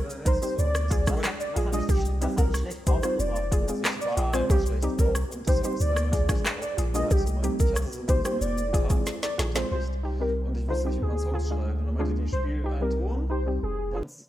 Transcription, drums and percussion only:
0.10 maracas, shaker
0.26 kick, closed hi-hat, maracas, shaker
0.42 shaker, maracas
0.58 shaker, maracas
0.75 cross-stick, shaker, maracas
0.91 kick, closed hi-hat, maracas, shaker
1.07 kick, cross-stick, maracas, shaker
1.23 cross-stick, clap, maracas, shaker
1.40 maracas, shaker
1.56 closed hi-hat, shaker
1.72 shaker, maracas
1.89 kick, shaker, maracas
2.05 maracas, shaker
2.22 closed hi-hat, shaker, maracas
2.38 kick, maracas, shaker
2.54 cross-stick, maracas, shaker
2.71 shaker, maracas
2.87 kick, closed hi-hat, maracas, shaker
3.03 cross-stick, maracas, shaker
3.19 shaker, maracas
3.36 shaker, maracas
3.52 kick, closed hi-hat, maracas, shaker
3.68 maracas, shaker
3.85 cross-stick, clap, maracas, shaker
4.01 shaker, maracas
4.17 closed hi-hat, shaker
4.33 cross-stick, shaker, maracas
4.50 kick, shaker, maracas
4.66 maracas, shaker
4.83 closed hi-hat, shaker, maracas
4.99 kick, shaker, maracas
5.15 cross-stick, shaker, maracas
5.31 shaker, maracas
5.47 kick, closed hi-hat, shaker, maracas
5.64 shaker, maracas
5.80 shaker, maracas
5.96 cross-stick, shaker, maracas
6.13 kick, closed hi-hat, shaker, maracas
6.29 kick, cross-stick, shaker, maracas
6.46 cross-stick, clap, maracas, shaker
6.62 maracas, shaker
6.78 closed hi-hat, shaker
6.94 shaker, maracas
7.11 kick, maracas, shaker
7.26 maracas, shaker
7.43 closed hi-hat, maracas, shaker
7.59 kick, maracas, shaker
7.76 cross-stick, maracas, shaker
7.92 maracas, shaker
8.08 kick, closed hi-hat, maracas, shaker
8.25 cross-stick, maracas, shaker
8.41 shaker, maracas
8.58 maracas, shaker
8.74 kick, closed hi-hat, high timbale, maracas, shaker
8.90 kick, maracas, shaker
9.06 snare, maracas, shaker
9.23 snare, maracas, shaker
9.39 snare, closed hi-hat, shaker
9.55 snare, high timbale, shaker, maracas

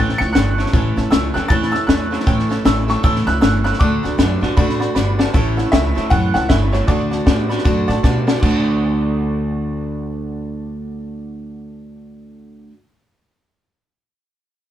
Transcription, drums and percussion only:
0.09 snare
0.21 snare
0.35 snare, hi-hat pedal
0.59 snare
0.66 snare
0.74 kick, snare
0.97 snare
1.12 snare, hi-hat pedal
1.36 snare
1.50 kick, snare
1.63 snare
1.74 snare
1.89 snare, hi-hat pedal
2.13 snare
2.20 snare
2.27 kick, snare
2.39 snare
2.51 snare
2.65 snare, hi-hat pedal
2.89 snare
3.04 kick, snare
3.16 snare
3.28 snare
3.42 snare, hi-hat pedal
3.65 snare
3.73 snare
3.81 kick, snare
4.04 snare
4.19 snare, hi-hat pedal
4.43 snare
4.57 kick, snare
4.69 snare
4.81 snare
4.96 snare, hi-hat pedal
5.19 snare
5.34 kick, snare
5.58 snare
5.73 kick, snare, hi-hat pedal
5.97 snare
6.11 kick, snare
6.35 snare
6.50 kick, snare, hi-hat pedal
6.73 snare
6.88 kick, snare
7.12 snare
7.27 kick, snare, hi-hat pedal
7.50 snare
7.58 snare
7.65 kick, snare
7.89 snare
8.04 kick, snare, hi-hat pedal
8.28 snare
8.43 kick, crash

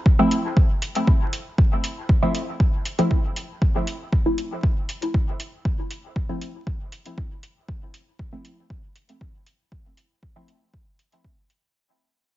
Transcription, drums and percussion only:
0.06 kick
0.31 closed hi-hat
0.57 kick
0.82 closed hi-hat
0.95 closed hi-hat
1.07 kick
1.33 closed hi-hat
1.58 kick
1.84 closed hi-hat
2.09 kick
2.35 closed hi-hat
2.60 kick
2.85 closed hi-hat
2.99 closed hi-hat
3.11 kick
3.36 closed hi-hat
3.62 kick
3.87 closed hi-hat
4.12 kick
4.38 closed hi-hat
4.63 kick
4.89 closed hi-hat
5.02 closed hi-hat
5.14 kick
5.40 closed hi-hat
5.65 kick
5.91 closed hi-hat
6.16 kick
6.41 closed hi-hat
6.67 kick
6.92 closed hi-hat
7.06 closed hi-hat
7.18 kick
7.43 closed hi-hat
7.68 kick
7.94 closed hi-hat
8.19 kick
8.45 closed hi-hat
8.70 kick
8.96 closed hi-hat
9.09 closed hi-hat
9.21 kick
9.46 closed hi-hat
9.72 kick
9.97 closed hi-hat
10.23 kick
10.48 closed hi-hat
10.74 kick
10.99 closed hi-hat
11.12 closed hi-hat
11.24 kick
11.50 closed hi-hat

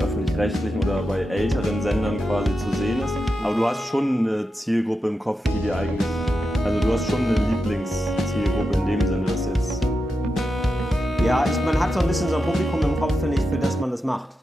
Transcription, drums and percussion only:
0.00 kick, closed hi-hat
0.27 kick, closed hi-hat
0.54 snare, clap, closed hi-hat
0.82 kick, open hi-hat
1.09 closed hi-hat
1.37 closed hi-hat
1.52 kick
1.63 snare, clap, closed hi-hat
1.91 kick, closed hi-hat
2.19 closed hi-hat
2.46 kick, closed hi-hat
2.73 snare, clap, closed hi-hat
3.00 open hi-hat
3.27 kick, crash
5.46 kick, crash
5.73 closed hi-hat
6.00 snare, clap, closed hi-hat, tambourine
6.28 kick, closed hi-hat
6.55 kick, closed hi-hat
6.82 kick, closed hi-hat
7.09 snare, clap, closed hi-hat, tambourine
7.37 kick, open hi-hat
7.64 closed hi-hat
7.92 closed hi-hat
8.18 snare, clap, closed hi-hat, tambourine
8.46 kick, closed hi-hat
8.73 kick, closed hi-hat
9.00 kick, closed hi-hat
9.27 snare, clap, closed hi-hat, tambourine
9.55 kick, open hi-hat
9.82 kick, closed hi-hat
10.10 closed hi-hat
10.36 snare, clap, closed hi-hat, tambourine
10.64 kick, closed hi-hat
10.91 kick, closed hi-hat
11.18 kick, closed hi-hat
11.46 snare, clap, closed hi-hat, tambourine
11.73 kick, open hi-hat
12.00 kick, closed hi-hat
12.28 closed hi-hat
12.54 snare, clap, closed hi-hat, tambourine
12.82 kick, closed hi-hat
13.09 kick, closed hi-hat
13.37 kick, closed hi-hat
13.64 snare, clap, closed hi-hat, tambourine

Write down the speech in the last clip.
öffentlich-rechtlichen oder bei älteren Sendern quasi zu sehen ist. Aber du hast schon eine Zielgruppe im Kopf, die dir eigentlich, also du hast schon eine Lieblingszielgruppe in dem Sinne, dass jetzt ja, ich, man hat so ein bisschen so ein Publikum im Kopf, finde ich, für das man das macht.